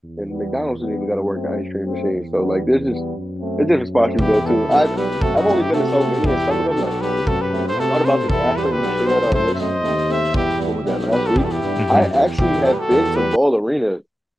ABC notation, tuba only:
X:1
M:2/4
L:1/8
Q:"Swing 16ths" 1/4=117
K:Em
V:1 name="Tuba" clef=bass
E,,4 | F,,4 | E,,4 | F,,4 |
E,,2 B,,,2 | F,,2 C,2 | E,,2 B,,,2 | F,,2 C,2 |
E,,2 B,,,2 | F,,2 ^D,,2 | E,,2 B,,,2 | E,, G,, F,, E,, |
E,,2 E,,2 |]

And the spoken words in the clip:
and McDonald's doesn't even got to work an ice cream machine. So like this is it's different spots you go to. I've I've only been to so many, and some of them like I thought about this after we shared our list. What was that last week? Mhm. I actually have been to Ball Arena